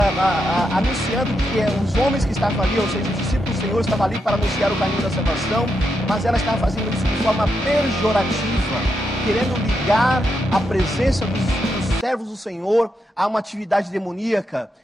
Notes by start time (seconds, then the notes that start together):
0.00 B0 B1 F#2 B2, kick, open hi-hat
0.16 snare
0.29 open hi-hat
0.56 B0 B1 F#2, snare, open hi-hat
0.70 B0 B1 F#2
0.84 C1 C2 G2, kick, open hi-hat
0.98 D1 D2 A2
1.12 B0 B1 F#2, open hi-hat
1.25 B0 B1 F#2
1.39 F#1 F#2 C#3, kick, open hi-hat
1.53 B0 B1 F#2
1.67 B0 B1 F#2, snare, open hi-hat
1.95 G1 G2 D3, kick, open hi-hat
2.08 B0 B1 F#2
2.22 kick, open hi-hat
2.36 B0 B1 F#2
2.49 B0 B1 F#2, open hi-hat
2.63 F1 F2 C3 F3, kick
2.78 snare, open hi-hat
2.90 B0 B1 F#2
3.05 B0 B1 F#2, open hi-hat
3.19 B0 B1 F#2
3.33 kick, open hi-hat
3.47 B0 B1 F#2
3.60 B0 B1 F#2, open hi-hat
3.87 B0 B1 F#2, snare, open hi-hat
4.15 muted picked electric bass stroke, muted distorted electric guitar stroke, open hi-hat
4.29 B0 B1 F#2
4.42 B0 B1 F#2 B2, kick, crash
4.71 open hi-hat
4.98 B0 B1 F#2, snare, open hi-hat
5.12 B0 B1 F#2
5.25 C1 C2 G2, kick, open hi-hat
5.40 D1 D2 A2
5.53 B0 B1 F#2, open hi-hat
5.67 B0 B1 F#2
5.81 F#1 F#2 C#3, kick, open hi-hat
5.95 B0 B1 F#2
6.08 B0 B1 F#2, snare, open hi-hat
6.35 G1 G2 D3, kick, open hi-hat
6.49 B0 B1 F#2
6.64 kick, open hi-hat
6.77 B0 B1 F#2
6.91 B0 B1 F#2, open hi-hat
7.05 F1 F2 C3 F3, kick
7.20 snare, open hi-hat
7.34 B0 B1 F#2
7.47 A1 A2 E3, kick, open hi-hat
7.61 B0 B1 F#2
7.75 F1 F2 C3 F3, open hi-hat
8.02 open hi-hat
8.30 G1 G2 D3 G3, snare, open hi-hat
8.57 B0 B1 F#2, kick, open hi-hat
8.71 C1 C2 G2
8.85 B0 B1 F#2 B2, kick, open hi-hat
9.13 open hi-hat
9.41 B0 B1 F#2, snare, open hi-hat
9.55 B0 B1 F#2
9.69 C1 C2 G2, kick, open hi-hat
9.82 D1 D2 A2
9.96 B0 B1 F#2, open hi-hat
10.10 B0 B1 F#2
10.24 F#1 F#2 C#3, kick, open hi-hat
10.38 B0 B1 F#2
10.52 B0 B1 F#2, snare, open hi-hat
10.79 G1 G2 D3, kick
10.94 B0 B1 F#2
11.07 kick, open hi-hat
11.22 B0 B1 F#2
11.35 B0 B1 F#2, open hi-hat
11.48 F1 F2 C3 F3, kick
11.63 snare, open hi-hat
11.77 B0 B1 F#2
11.90 A1 A2 E3, kick, open hi-hat